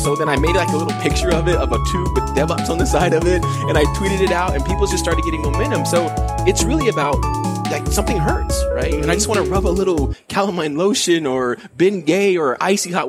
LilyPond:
<<
  \new Staff \with { instrumentName = "Synth bell" } { \time 4/4 \key cis \phrygian \tempo 4 = 142 r4 d'''2~ d'''8 e'''8 | r4 e'''4 r2 | r4 cis'''4 b''2 | r4 cis'''4 r2 |
r4 d'''2~ d'''8 e'''8 | r1 | }
  \new Staff \with { instrumentName = "Synth keys" } { \time 4/4 \key cis \phrygian cis'''8 b''8 a''8 gis''8 fis''8. e''16 gis''4 | cis'''8 b''8 a''8 gis''8 fis''8. gis''4~ gis''16 | cis'''8 b''8 a''8 gis''8 fis''8. e''16 gis''4 | cis'''8 b''8 a''8 gis''8 fis''8. gis''4~ gis''16 |
cis'''8 b''8 a''8 gis''8 fis''8. e''16 gis''4 | cis''8 b'8 a'8 gis'8 fis'8. gis'4~ gis'16 | }
  \new Staff \with { instrumentName = "Analog synth pad" } { \time 4/4 \key cis \phrygian << { <d d' fis'>1 | <cis cis' gis'>1~ | <cis cis' gis'>1 | <a a' e''>1 |
<d d' fis'>1 | <cis cis' gis'>1 | } \\ { e'1~ | e'1~ | e'1 | cis''1 |
e'1 | e'1 | } >> }
  \new Staff \with { instrumentName = "Synth pluck" } { \clef bass \time 4/4 \key cis \phrygian d8 d8 d8 fis4 d8 d8 e'8 | cis8 cis8 cis8 e4 cis8 cis8 e'8 | cis8 cis8 cis8 e4 cis8 cis8 e'8 | a,8 a,8 a,8 e4 a,8 a,8 e'8 |
d8 d8 d8 fis4 d8 d8 e'8 | r1 | }
  \new Staff \with { instrumentName = "808-style bass" } { \clef bass \time 4/4 \key cis \phrygian d16 r8 a,4.~ a,16 d,8 d8 d,8 | cis,8 d,16 cis,4 gis,16. cis,16. cis,8 r8 gis,8~ | gis,8. cis,4.~ cis,16 cis,8 cis,4 | a,,8 cis,16 a,4.~ a,16 a,,4 d8~ |
d16 r8 a,4.~ a,16 d,8 d8 d,8 | cis,8 d,16 cis,4 gis,16. cis,16. cis,8 r8 gis,8 | }
  \new DrumStaff \with { instrumentName = "Drums" } \drummode { \time 4/4 hh16 hh8 <hh bd>16 hh16 hh16 hho16 hh16 <hh sn>16 hh16 <hh bd>16 hh16 <hh bd sn>8 <hh bd>8 | <hh bd>16 hh8 <hh bd>16 hh16 hh16 hh16 hh16 <hh sn>16 hh16 <hh bd>16 hh16 hh8 <hh bd>8 | hh16 hh8 <hh bd>16 hh16 hh16 hho16 hh16 <hh sn>16 hh16 <hh bd>16 hh16 <hh bd>8 hh8 | <hh bd>16 hh8 <hh bd>16 hh16 hh16 hh16 hh16 <hh sn>16 hh16 <hh bd>16 hh16 hh8 <hh bd>8 |
hh16 hh8 <hh bd>16 hh16 hh16 hho16 hh16 <hh sn>16 hh16 <hh bd>16 hh16 <hh bd sn>8 <hh bd>8 | <hh bd>16 hh8 <hh bd>16 hh16 hh16 hh16 hh16 <hh sn>16 hh16 <hh bd>16 hh16 hh8 <hh bd>8 | }
>>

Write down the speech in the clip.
So then I made like a little picture of it of a tube with DevOps on the side of it and I tweeted it out and people just started getting momentum. So it's really about like something hurts, right? Mm-hmm. And I just want to rub a little calamine lotion or Bengay or icy hot,